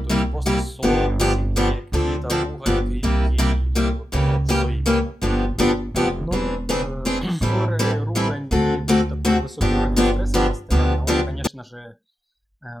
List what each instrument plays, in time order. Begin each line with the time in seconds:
Already playing: upright bass C2
0.09 steel-string acoustic guitar C3 G3 A#3 E4 G4
0.46 steel-string acoustic guitar C3 G3 A#3 E4 G4
0.83 upright bass G1, steel-string acoustic guitar D3 F3 B3 D4 G4
1.20 steel-string acoustic guitar D3 F3 B3 D4 G4
1.56 steel-string acoustic guitar D3 F3 B3 D4 G4
1.92 upright bass D2, steel-string acoustic guitar D3 F3 C4 D4 A4
2.30 steel-string acoustic guitar D3 F3 C4 D4 A4
2.66 upright bass G1, steel-string acoustic guitar D3 F3 B3 D4 G4
3.03 upright bass C2, steel-string acoustic guitar C3 G3 A#3 E4 G4
3.38 steel-string acoustic guitar C3 G3 A#3 E4 G4
3.75 steel-string acoustic guitar C3 G3 A#3 E4 G4
4.12 upright bass C#2, steel-string acoustic guitar C#3 E3 A#3 C#4 G4
4.49 steel-string acoustic guitar C#3 E3 A#3 C#4 G4
4.86 steel-string acoustic guitar C#3 E3 A#3 C#4 G4
5.22 upright bass G1, steel-string acoustic guitar D3 F3 B3 D4 G4
5.58 upright bass G1, steel-string acoustic guitar D3 F3 B3 D4 G4
5.95 upright bass F1, steel-string acoustic guitar D3 F3 B3 D4 G4
6.31 upright bass E1, steel-string acoustic guitar E3 C4 D4 G#4
6.69 steel-string acoustic guitar E3 C4 D4 G#4
7.05 steel-string acoustic guitar E3 C4 D4 G#4
7.41 upright bass A1, steel-string acoustic guitar E3 G3 C4 E4 A4
7.79 steel-string acoustic guitar E3 G3 C4 E4 A4
8.15 steel-string acoustic guitar E3 G3 C4 E4 A4
8.51 upright bass D2, steel-string acoustic guitar D3 A3 C4 F#4 A4
8.88 steel-string acoustic guitar D3 A3 C4 F#4 A4
9.25 steel-string acoustic guitar D3 A3 C4 F#4 A4
9.61 upright bass G1, steel-string acoustic guitar D3 F3 B3 D4 G4
9.96 steel-string acoustic guitar D3 F3 B3 D4 G4
10.34 steel-string acoustic guitar D3 F3 B3 D4 G4
10.70 upright bass D2, steel-string acoustic guitar D3 F3 B3 D4 G4
11.07 steel-string acoustic guitar D3 F3 B3 D4 G4
11.44 steel-string acoustic guitar D3